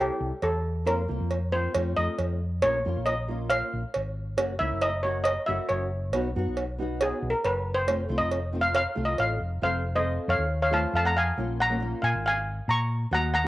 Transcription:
0.00 0.29 G3 medium
0.00 0.30 C4 medium
0.00 0.30 E4 medium
0.00 0.19 G4 medium
0.20 0.30 C2 medium
0.42 0.87 E2 medium
0.42 0.88 A4 medium
0.42 cowbell medium
0.85 1.05 F2 loud
0.85 1.00 A#3 medium
0.85 1.00 C4 medium
0.85 1.00 F4 medium
0.85 1.55 A#4 medium
0.85 cowbell medium
1.08 1.19 C2 medium
1.08 1.35 A#3 medium
1.08 1.35 C4 medium
1.08 1.35 F4 medium
1.20 1.66 F2 medium
1.31 cowbell medium
1.52 1.74 A#3 medium
1.52 1.74 C4 medium
1.52 1.74 F4 medium
1.52 1.98 C5 medium
1.74 1.93 F2 loud
1.74 1.92 A3 medium
1.74 1.93 C4 medium
1.74 1.93 F4 medium
1.74 cowbell medium
1.96 2.07 F2 medium
1.96 2.36 A3 medium
1.96 2.36 C4 medium
1.96 2.36 F4 medium
1.96 2.65 D#5 medium
2.18 2.65 F2 medium
2.18 cowbell medium
2.62 2.82 A#1 loud
2.62 2.76 A#3 medium
2.62 2.76 C#4 medium
2.62 2.76 F4 medium
2.62 3.08 C#5 loud
2.62 cowbell medium
2.85 2.95 F2 medium
2.85 3.11 A#3 medium
2.85 3.11 C#4 medium
2.85 3.12 F4 medium
2.97 3.61 A#1 medium
3.06 3.51 D#5 loud
3.06 cowbell medium
3.28 3.81 A#3 medium
3.28 3.81 C#4 medium
3.28 3.81 F4 medium
3.50 3.91 F5 loud
3.50 cowbell loud
3.73 3.83 A#1 medium
3.94 4.39 G#1 medium
3.94 cowbell medium
4.37 4.57 F#1 medium
4.37 4.51 A#3 medium
4.37 4.51 C#4 medium
4.37 4.51 F#4 medium
4.37 cowbell loud
4.59 4.70 C#2 medium
4.59 4.86 A#3 medium
4.59 4.86 C#4 medium
4.59 4.86 E4 medium
4.59 4.82 E5 loud
4.72 5.36 F#1 medium
4.82 5.02 D#5 loud
4.82 cowbell medium
5.03 5.30 A#3 medium
5.03 5.31 C#4 medium
5.03 5.30 F#4 medium
5.03 5.26 C#5 medium
5.24 5.47 D#5 loud
5.24 cowbell loud
5.46 5.58 F#1 medium
5.46 5.87 A#3 medium
5.46 5.87 C#4 medium
5.46 5.87 F#4 medium
5.46 5.70 E5 medium
5.69 6.14 F#1 medium
5.69 5.89 C#5 medium
5.69 cowbell medium
6.13 6.32 B1 loud
6.13 6.27 B3 medium
6.13 6.26 D#4 medium
6.13 6.27 F#4 loud
6.13 cowbell medium
6.36 6.45 F#2 medium
6.36 6.62 B3 medium
6.36 6.62 D#4 medium
6.36 6.62 F#4 loud
6.47 7.11 B1 medium
6.57 cowbell medium
6.78 7.31 B3 medium
6.78 7.32 D#4 medium
6.78 7.32 F#4 medium
7.01 7.31 G#4 medium
7.01 cowbell medium
7.22 7.32 B1 medium
7.30 7.45 A#4 medium
7.44 7.87 F#1 medium
7.44 7.75 B4 medium
7.44 cowbell medium
7.74 8.19 C5 medium
7.86 8.06 F1 medium
7.86 8.01 A3 medium
7.86 8.01 C4 medium
7.86 8.01 F4 medium
7.86 cowbell medium
8.09 8.19 C2 medium
8.09 8.36 A3 medium
8.09 8.36 C4 medium
8.09 8.36 F4 medium
8.18 8.85 F1 medium
8.18 8.58 D#5 loud
8.32 cowbell medium
8.52 8.79 A3 medium
8.52 8.79 C4 medium
8.52 8.80 F4 medium
8.61 8.74 F5 loud
8.75 9.05 F5 loud
8.75 cowbell medium
8.95 9.17 C2 medium
8.95 9.36 A3 medium
8.95 9.36 C4 medium
8.95 9.36 F4 medium
9.05 9.18 D#5 medium
9.18 9.38 A1 medium
9.18 9.40 F5 medium
9.18 cowbell medium
9.40 9.60 F1 medium
9.62 10.17 F1 loud
9.62 9.82 A3 medium
9.62 9.82 C4 medium
9.62 9.82 F4 medium
9.62 9.94 C5 medium
9.62 9.97 F5 medium
9.95 10.41 A3 medium
9.95 10.41 C4 medium
9.95 10.41 F4 medium
9.95 10.26 C5 medium
9.95 10.26 D#5 medium
10.28 10.38 F2 medium
10.28 10.59 C#5 medium
10.28 10.61 F5 medium
10.38 10.84 D#2 medium
10.62 10.72 C#5 medium
10.62 10.72 F5 medium
10.71 11.10 A3 medium
10.71 11.11 C4 medium
10.71 11.11 F4 medium
10.71 10.93 F5 medium
10.71 10.93 A5 medium
10.93 11.30 F2 loud
10.93 11.05 F5 medium
10.93 11.06 A5 medium
11.05 11.15 F#5 medium
11.05 11.15 A#5 medium
11.17 11.56 F5 medium
11.17 11.61 G#5 loud
11.37 11.92 A#1 loud
11.37 11.57 A#3 medium
11.37 11.57 C#4 medium
11.37 11.57 F4 medium
11.60 12.00 F#5 medium
11.60 12.05 A#5 loud
11.70 11.76 A#3 medium
11.70 11.76 C#4 medium
11.70 11.77 F4 medium
11.80 12.33 A#3 medium
11.80 12.33 C#4 medium
11.80 12.33 F4 medium
12.02 12.12 A#2 medium
12.02 12.22 F5 medium
12.02 12.26 G#5 loud
12.14 12.59 G#1 medium
12.26 12.66 F5 medium
12.26 12.67 G#5 loud
12.68 13.05 A#2 loud
12.68 13.09 A#5 medium
12.68 13.14 C#6 loud
13.11 13.47 D#2 loud
13.11 13.31 A#3 medium
13.11 13.31 D#4 medium
13.11 13.31 F#4 medium
13.11 13.32 F#5 medium
13.11 13.33 A#5 loud
13.34 13.47 F#5 medium
13.34 13.47 A#5 loud
13.44 13.47 A#3 medium

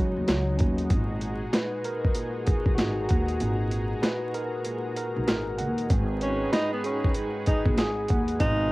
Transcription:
0.00 0.93 C#2 medium
0.00 0.87 C#3 medium
0.00 0.29 F#3 loud
0.00 5.87 G#3 medium
0.00 0.87 B3 medium
0.00 0.57 C#4 medium
0.00 5.87 D#4 medium
0.00 0.87 F#4 medium
0.00 0.91 C#5 medium
0.17 0.26 D#2 medium
0.28 0.61 C#2 loud
0.28 0.91 F#3 medium
0.28 snare loud
0.28 snare medium
0.28 closed hi-hat medium
0.57 0.86 D#2 medium
0.57 0.90 C#4 medium
0.57 kick loud
0.57 closed hi-hat medium
0.78 closed hi-hat medium
0.90 1.42 G#1 loud
0.90 2.14 A#2 medium
0.90 5.87 F#4 medium
0.90 5.87 G#4 medium
0.90 5.86 A#5 medium
0.90 kick loud
0.90 closed hi-hat medium
1.21 closed hi-hat medium
1.53 3.41 B4 medium
1.53 snare loud
1.53 snare medium
1.53 closed hi-hat loud
1.84 3.72 A#4 medium
1.84 closed hi-hat medium
2.05 kick medium
2.15 3.38 A#2 medium
2.15 closed hi-hat loud
2.46 4.34 G#4 medium
2.46 kick loud
2.46 closed hi-hat medium
2.66 2.76 B1 medium
2.66 kick loud
2.75 3.04 G#1 loud
2.75 4.64 F#4 loud
2.75 snare medium
2.75 closed hi-hat medium
2.79 snare loud
3.09 3.36 D#2 medium
3.09 4.97 F#5 medium
3.09 kick loud
3.09 closed hi-hat medium
3.28 closed hi-hat medium
3.40 3.92 G#1 loud
3.40 4.65 A#2 medium
3.40 closed hi-hat medium
3.71 closed hi-hat medium
4.02 5.90 B4 medium
4.02 snare loud
4.02 snare medium
4.02 closed hi-hat loud
4.34 4.96 A#4 loud
4.34 closed hi-hat medium
4.65 5.91 A#2 medium
4.65 closed hi-hat loud
4.96 5.26 A#4 medium
4.96 closed hi-hat medium
5.16 5.28 B1 medium
5.27 5.61 G#1 medium
5.27 5.90 A#4 medium
5.27 snare loud
5.27 snare medium
5.27 closed hi-hat medium
5.58 5.85 D#2 medium
5.58 5.90 F#5 medium
5.58 closed hi-hat medium
5.78 closed hi-hat medium
5.90 6.42 G#1 loud
5.90 7.15 G#2 loud
5.90 8.05 D#3 medium
5.90 8.38 G#3 medium
5.90 8.05 B3 medium
5.90 8.38 D#4 medium
5.90 8.38 F#4 medium
5.90 8.05 G#4 loud
5.90 8.38 G#4 medium
5.90 8.38 B4 medium
5.90 kick loud
5.90 closed hi-hat medium
6.21 6.50 C#4 medium
6.21 closed hi-hat medium
6.52 6.71 D#4 loud
6.52 8.40 B5 medium
6.52 snare loud
6.52 snare medium
6.52 closed hi-hat loud
6.73 6.83 B3 medium
6.84 7.13 C#4 medium
6.84 7.46 G#4 medium
6.84 closed hi-hat medium
7.04 kick loud
7.14 8.41 G#2 medium
7.14 closed hi-hat loud
7.46 7.64 D#4 medium
7.46 7.77 G#4 medium
7.46 kick medium
7.46 closed hi-hat medium
7.66 7.78 B1 loud
7.66 kick loud
7.78 8.04 G#1 medium
7.78 8.41 G#4 loud
7.78 snare loud
7.78 snare medium
7.78 closed hi-hat medium
8.08 8.36 D#2 medium
8.08 8.41 F#5 medium
8.08 kick loud
8.08 closed hi-hat medium
8.28 closed hi-hat medium
8.40 8.72 G#1 loud
8.40 8.72 B2 medium
8.40 8.72 G#3 medium
8.40 8.72 B3 medium
8.40 8.72 C#4 medium
8.40 8.72 D#4 loud
8.40 8.72 F4 medium
8.40 8.72 B4 medium
8.40 kick loud
8.40 closed hi-hat medium

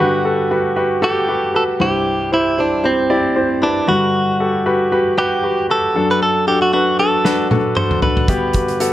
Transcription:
0.00 1.77 G2 soft
0.00 1.77 D3 soft
0.00 0.23 F#4 medium
0.00 1.00 F#4 medium
0.00 0.23 G4 medium
0.00 0.23 B4 medium
0.25 0.49 F#4 medium
0.25 0.49 G4 medium
0.25 0.49 A4 medium
0.51 0.75 F#4 medium
0.51 0.75 G4 medium
0.51 0.75 B4 medium
0.76 1.00 F#4 medium
0.76 1.00 G4 medium
0.76 1.00 B4 medium
1.02 1.26 F#4 medium
1.02 1.26 G4 medium
1.02 1.56 G4 medium
1.02 1.26 A4 medium
1.29 1.52 F#4 medium
1.29 1.53 G4 medium
1.29 1.52 B4 medium
1.54 1.78 F#4 medium
1.54 1.78 G4 medium
1.54 1.63 A4 medium
1.54 1.78 B4 medium
1.80 3.83 C2 soft
1.80 3.84 G2 soft
1.80 2.28 E4 medium
1.80 2.28 G4 medium
1.80 2.33 G4 medium
1.80 2.28 C5 medium
2.32 2.56 E4 medium
2.32 2.60 E4 medium
2.32 2.56 G4 medium
2.32 2.56 C5 medium
2.58 2.86 D4 medium
2.58 2.82 E4 medium
2.58 2.82 G4 soft
2.58 2.82 C5 medium
2.84 3.65 C4 medium
2.84 3.08 E4 medium
2.84 3.08 G4 medium
2.84 3.08 C5 medium
3.10 3.34 E4 medium
3.10 3.34 G4 medium
3.10 3.34 D5 medium
3.36 3.60 E4 medium
3.36 3.60 G4 medium
3.36 3.60 C5 medium
3.62 3.87 D4 medium
3.62 3.86 E4 medium
3.62 3.86 G4 medium
3.62 3.86 B4 medium
3.87 5.91 G2 soft
3.87 5.91 D3 soft
3.87 4.35 G3 medium
3.87 4.35 F#4 medium
3.87 5.14 F#4 medium
3.87 4.35 B4 medium
4.40 4.64 F#4 medium
4.40 4.64 G4 medium
4.40 4.64 A4 medium
4.66 4.89 F#4 medium
4.66 4.89 G4 medium
4.66 4.90 B4 medium
4.92 5.15 F#4 medium
4.92 5.16 G4 medium
4.92 5.15 B4 medium
5.18 5.41 F#4 medium
5.18 5.41 G4 medium
5.18 5.66 G4 medium
5.18 5.41 B4 medium
5.43 5.67 F#4 medium
5.43 5.67 G4 medium
5.43 5.67 B4 medium
5.70 5.93 F#4 medium
5.70 5.93 G4 medium
5.70 6.11 A4 medium
5.70 5.93 B4 medium
5.95 7.99 F#2 soft
5.95 7.99 F#3 soft
5.95 6.43 D4 medium
5.95 6.43 F#4 medium
5.95 6.43 A4 medium
6.11 6.21 B4 medium
6.23 6.46 A4 medium
6.47 6.71 D4 medium
6.47 6.71 F#4 medium
6.47 6.61 G4 medium
6.47 6.71 A4 medium
6.62 6.72 F#4 medium
6.73 6.97 D4 medium
6.73 6.97 F#4 soft
6.73 6.99 F#4 medium
6.73 6.97 B4 medium
6.99 7.23 D4 medium
6.99 7.23 F#4 soft
6.99 7.23 A4 medium
6.99 7.47 A4 medium
7.25 7.48 D4 medium
7.25 7.48 F#4 medium
7.25 7.48 B4 medium
7.25 snare soft
7.51 7.74 D4 medium
7.51 7.74 F#4 medium
7.51 7.75 A4 medium
7.51 high tom medium
7.77 8.01 D4 medium
7.77 8.01 F#4 medium
7.77 8.01 A4 medium
7.77 8.01 C5 medium
7.77 mid tom medium
7.91 mid tom medium
8.02 8.26 D4 medium
8.02 8.26 F#4 soft
8.02 8.26 A4 medium
8.02 8.92 B4 medium
8.02 floor tom medium
8.17 floor tom medium
8.28 8.92 G2 medium
8.28 8.92 D3 medium
8.28 8.52 B3 medium
8.28 8.52 F#4 medium
8.28 8.52 G4 medium
8.28 kick medium
8.28 closed hi-hat medium
8.53 8.78 B3 medium
8.53 8.78 F#4 soft
8.53 8.78 G4 medium
8.53 kick medium
8.53 closed hi-hat medium
8.68 closed hi-hat soft
8.80 8.92 B3 medium
8.80 8.92 F#4 medium
8.80 8.92 A4 medium
8.80 closed hi-hat medium

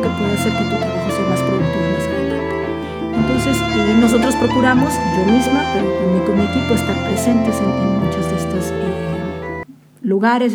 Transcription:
0.00 1.57 F2 medium
0.00 3.14 A3 medium
0.00 0.83 F5 medium
0.04 0.30 F4 medium
0.04 1.62 F4 medium
0.22 0.50 C3 soft
0.29 0.58 C4 medium
0.39 0.67 E4 soft
0.56 0.84 D4 soft
0.56 0.85 F4 soft
0.74 1.02 A4 soft
0.81 1.63 C4 medium
0.81 1.10 E5 medium
0.93 1.20 F4 soft
1.09 1.37 E4 soft
1.09 1.60 D5 medium
1.28 1.55 C3 soft
1.45 1.62 E4 soft
1.60 3.13 E2 medium
1.60 2.14 E4 medium
1.60 3.18 G4 medium
1.60 2.64 C#5 medium
1.78 2.06 E3 soft
1.95 2.23 E4 soft
2.12 2.40 C#4 medium
2.12 2.41 G4 medium
2.30 2.59 A4 medium
2.39 2.66 E4 medium
2.50 2.77 G4 soft
2.64 2.94 E4 soft
2.64 3.16 G4 medium
2.83 3.11 E3 soft
3.01 3.18 E4 soft
3.15 4.72 D2 medium
3.15 4.72 A3 medium
3.15 3.72 F4 medium
3.15 4.76 F4 medium
3.15 4.24 F5 medium
3.15 9.63 F5 medium
3.34 3.63 A2 soft
3.52 3.81 E4 soft
3.70 4.00 E4 medium
3.70 3.99 F4 soft
3.87 4.16 A4 soft
3.98 4.76 D4 medium
4.04 4.33 F4 soft
4.21 4.51 E4 medium
4.21 4.51 A5 medium
4.40 4.69 A2 soft
4.50 4.75 B5 medium
4.58 4.76 E4 soft
4.76 6.34 E2 medium
4.76 6.38 C4 medium
4.76 5.81 C4 medium
4.76 6.38 G4 medium
4.76 5.29 A5 medium
4.93 5.22 E3 soft
5.12 5.40 E4 soft
5.28 5.57 G4 soft
5.28 5.82 G5 medium
5.46 5.75 C5 soft
5.64 5.93 G4 soft
5.80 6.11 E4 soft
5.80 6.07 G4 medium
5.80 6.37 C5 medium
6.00 6.30 E3 soft
6.08 6.39 E4 medium
6.17 6.37 E4 soft
6.37 7.97 F2 medium
6.37 9.63 A3 medium
6.37 6.93 D4 medium
6.37 8.02 F4 medium
6.37 7.18 F5 medium
6.56 6.85 C3 soft
6.73 7.02 E4 soft
6.90 8.01 C4 medium
6.90 7.20 F4 soft
7.08 7.38 A4 soft
7.17 7.48 E5 medium
7.26 7.56 F4 soft
7.46 7.75 E4 soft
7.46 8.01 D5 medium
7.64 7.94 C3 soft
7.84 8.02 E4 soft
8.01 9.63 E2 soft
8.01 9.63 G4 medium
8.01 8.50 G4 soft
8.01 8.56 D5 medium
8.20 8.50 E3 soft
8.39 8.68 E4 soft
8.55 8.86 G4 soft
8.55 8.88 A4 soft
8.55 9.39 C#5 soft
8.76 9.05 A4 soft
8.86 9.14 G4 soft
8.92 9.22 G4 soft
9.12 9.42 E4 soft
9.12 9.43 A4 soft
9.28 9.59 E3 soft
9.42 9.63 B4 soft
9.49 9.63 E4 soft

